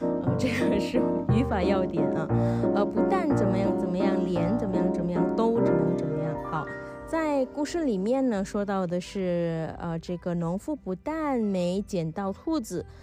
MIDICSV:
0, 0, Header, 1, 2, 480
1, 0, Start_track
1, 0, Key_signature, -3, "minor"
1, 0, Tempo, 336323
1, 398, Time_signature, 3, 2, 24, 8
1, 5198, Tempo, 365631
1, 6638, Tempo, 435098
1, 7598, Tempo, 479616
1, 13544, End_track
2, 0, Start_track
2, 0, Title_t, "Grand piano"
2, 0, Program_c, 0, 0
2, 0, Note_on_c, 0, 53, 51
2, 0, Note_on_c, 0, 58, 52
2, 0, Note_on_c, 0, 60, 55
2, 0, Note_on_c, 0, 62, 49
2, 0, Note_on_c, 0, 63, 56
2, 231, Note_off_c, 0, 53, 0
2, 232, Note_off_c, 0, 58, 0
2, 237, Note_off_c, 0, 60, 0
2, 238, Note_off_c, 0, 62, 0
2, 238, Note_off_c, 0, 63, 0
2, 382, Note_on_c, 0, 31, 68
2, 802, Note_off_c, 0, 31, 0
2, 861, Note_on_c, 0, 53, 50
2, 864, Note_on_c, 0, 60, 47
2, 865, Note_on_c, 0, 58, 48
2, 872, Note_on_c, 0, 62, 46
2, 872, Note_on_c, 0, 63, 56
2, 1187, Note_off_c, 0, 53, 0
2, 1189, Note_off_c, 0, 58, 0
2, 1189, Note_off_c, 0, 60, 0
2, 1192, Note_off_c, 0, 63, 0
2, 1193, Note_off_c, 0, 62, 0
2, 1352, Note_on_c, 0, 53, 57
2, 1361, Note_on_c, 0, 58, 49
2, 1365, Note_on_c, 0, 60, 48
2, 1365, Note_on_c, 0, 62, 48
2, 1367, Note_on_c, 0, 63, 58
2, 1673, Note_off_c, 0, 53, 0
2, 1677, Note_off_c, 0, 58, 0
2, 1679, Note_off_c, 0, 60, 0
2, 1679, Note_off_c, 0, 62, 0
2, 1680, Note_off_c, 0, 63, 0
2, 1839, Note_on_c, 0, 39, 67
2, 2251, Note_off_c, 0, 39, 0
2, 2316, Note_on_c, 0, 61, 47
2, 2317, Note_on_c, 0, 54, 50
2, 2317, Note_on_c, 0, 56, 46
2, 2317, Note_on_c, 0, 63, 47
2, 2325, Note_on_c, 0, 65, 54
2, 2634, Note_off_c, 0, 61, 0
2, 2635, Note_off_c, 0, 54, 0
2, 2635, Note_off_c, 0, 56, 0
2, 2635, Note_off_c, 0, 63, 0
2, 2639, Note_off_c, 0, 65, 0
2, 2803, Note_on_c, 0, 54, 55
2, 2807, Note_on_c, 0, 61, 51
2, 2810, Note_on_c, 0, 56, 49
2, 2813, Note_on_c, 0, 65, 60
2, 2815, Note_on_c, 0, 63, 52
2, 3118, Note_off_c, 0, 54, 0
2, 3120, Note_off_c, 0, 61, 0
2, 3121, Note_off_c, 0, 56, 0
2, 3123, Note_off_c, 0, 65, 0
2, 3124, Note_off_c, 0, 63, 0
2, 3270, Note_on_c, 0, 46, 69
2, 3276, Note_on_c, 0, 34, 64
2, 3686, Note_off_c, 0, 46, 0
2, 3689, Note_off_c, 0, 34, 0
2, 3751, Note_on_c, 0, 54, 48
2, 3751, Note_on_c, 0, 61, 50
2, 3756, Note_on_c, 0, 56, 45
2, 3757, Note_on_c, 0, 63, 47
2, 3757, Note_on_c, 0, 65, 57
2, 4071, Note_off_c, 0, 54, 0
2, 4072, Note_off_c, 0, 61, 0
2, 4074, Note_off_c, 0, 56, 0
2, 4074, Note_off_c, 0, 63, 0
2, 4074, Note_off_c, 0, 65, 0
2, 4228, Note_on_c, 0, 54, 55
2, 4229, Note_on_c, 0, 61, 54
2, 4233, Note_on_c, 0, 56, 54
2, 4240, Note_on_c, 0, 63, 49
2, 4243, Note_on_c, 0, 65, 63
2, 4550, Note_off_c, 0, 54, 0
2, 4550, Note_off_c, 0, 61, 0
2, 4552, Note_off_c, 0, 56, 0
2, 4556, Note_off_c, 0, 63, 0
2, 4557, Note_off_c, 0, 65, 0
2, 4708, Note_on_c, 0, 46, 74
2, 4711, Note_on_c, 0, 34, 66
2, 5127, Note_off_c, 0, 46, 0
2, 5129, Note_off_c, 0, 34, 0
2, 5199, Note_on_c, 0, 56, 46
2, 5200, Note_on_c, 0, 54, 53
2, 5205, Note_on_c, 0, 61, 44
2, 5209, Note_on_c, 0, 63, 43
2, 5211, Note_on_c, 0, 65, 55
2, 5500, Note_off_c, 0, 54, 0
2, 5500, Note_off_c, 0, 56, 0
2, 5503, Note_off_c, 0, 61, 0
2, 5505, Note_off_c, 0, 63, 0
2, 5506, Note_off_c, 0, 65, 0
2, 5661, Note_on_c, 0, 56, 49
2, 5663, Note_on_c, 0, 54, 53
2, 5670, Note_on_c, 0, 61, 51
2, 5670, Note_on_c, 0, 63, 52
2, 5670, Note_on_c, 0, 65, 59
2, 5972, Note_off_c, 0, 56, 0
2, 5973, Note_off_c, 0, 54, 0
2, 5976, Note_off_c, 0, 61, 0
2, 5976, Note_off_c, 0, 63, 0
2, 5976, Note_off_c, 0, 65, 0
2, 6136, Note_on_c, 0, 34, 67
2, 6569, Note_off_c, 0, 34, 0
2, 6626, Note_on_c, 0, 54, 48
2, 6632, Note_on_c, 0, 56, 45
2, 6632, Note_on_c, 0, 61, 42
2, 6636, Note_on_c, 0, 63, 46
2, 6642, Note_on_c, 0, 65, 57
2, 6932, Note_off_c, 0, 54, 0
2, 6935, Note_off_c, 0, 56, 0
2, 6935, Note_off_c, 0, 61, 0
2, 6937, Note_off_c, 0, 63, 0
2, 6939, Note_off_c, 0, 65, 0
2, 7092, Note_on_c, 0, 54, 56
2, 7093, Note_on_c, 0, 56, 44
2, 7097, Note_on_c, 0, 61, 49
2, 7103, Note_on_c, 0, 65, 59
2, 7106, Note_on_c, 0, 63, 51
2, 7421, Note_off_c, 0, 54, 0
2, 7422, Note_off_c, 0, 56, 0
2, 7424, Note_off_c, 0, 61, 0
2, 7427, Note_off_c, 0, 65, 0
2, 7429, Note_off_c, 0, 63, 0
2, 7537, Note_on_c, 0, 48, 67
2, 7561, Note_on_c, 0, 55, 63
2, 7589, Note_on_c, 0, 58, 57
2, 7612, Note_on_c, 0, 62, 61
2, 7635, Note_on_c, 0, 63, 57
2, 7658, Note_on_c, 0, 65, 72
2, 8092, Note_on_c, 0, 70, 43
2, 8161, Note_on_c, 0, 74, 40
2, 8244, Note_on_c, 0, 77, 35
2, 8338, Note_on_c, 0, 82, 39
2, 8434, Note_on_c, 0, 86, 36
2, 8544, Note_on_c, 0, 89, 37
2, 8659, Note_on_c, 0, 94, 31
2, 11187, Note_off_c, 0, 48, 0
2, 11208, Note_off_c, 0, 55, 0
2, 11234, Note_off_c, 0, 58, 0
2, 11256, Note_off_c, 0, 62, 0
2, 11280, Note_off_c, 0, 63, 0
2, 11303, Note_off_c, 0, 65, 0
2, 11696, Note_off_c, 0, 70, 0
2, 11765, Note_off_c, 0, 74, 0
2, 11848, Note_off_c, 0, 77, 0
2, 11942, Note_off_c, 0, 82, 0
2, 12038, Note_off_c, 0, 86, 0
2, 12148, Note_off_c, 0, 89, 0
2, 12230, Note_off_c, 0, 94, 0
2, 13544, End_track
0, 0, End_of_file